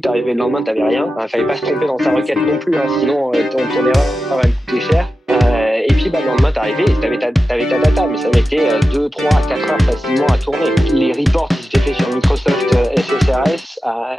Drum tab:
CC |----------------|----------------|x---------------|----------------|
HH |----------------|----------------|----------------|----------------|
SD |----------------|----------------|o---o---o---o---|o---o---o---o---|
BD |----------------|----------------|o---o---o---o---|o---o---o---o---|

CC |----------------|----------------|----------------|
HH |xx-xxx-xxx-xxx-x|xx-xxx-xxx-xxx-x|xx-xxx-xxx-xxx-x|
SD |o---o---o---o---|o---o---o---o-o-|o-o-o-o-o-o-o-o-|
BD |o---o---o---o---|o---o---o---o---|o---o---o---o---|